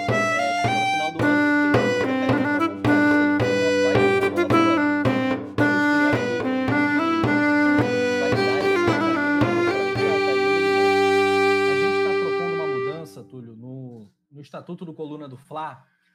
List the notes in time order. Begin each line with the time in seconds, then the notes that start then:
Already playing: G2 F5
0.08 E5, frame drum
0.39 F5
0.57 A5
0.64 G5, frame drum
1.18 G2 D4, frame drum
1.74 B4, frame drum
2.01 C4, frame drum
2.29 frame drum
2.33 D4
2.38 C4
2.45 D4
2.59 E4
2.84 D4, frame drum
3.11 frame drum
3.40 B4, frame drum
3.95 G4, frame drum
4.21 G4, frame drum
4.36 F4
4.50 E4, frame drum
4.77 D4, frame drum
5.05 C4, frame drum
5.31 frame drum
5.58 G2 D4, frame drum
6.13 B3 B4, frame drum
6.40 C4, frame drum
6.68 D4, frame drum
6.96 E4
7.23 D4, frame drum
7.65 C4
7.78 B3 B4, frame drum
8.32 G4, frame drum
8.60 G4, frame drum
8.73 F4
8.86 E4, frame drum
8.93 D4
8.99 E4
9.14 D4, frame drum
9.41 F4, frame drum
9.67 G4, frame drum
9.95 G2 G4, frame drum
10.01 A4
10.08 G4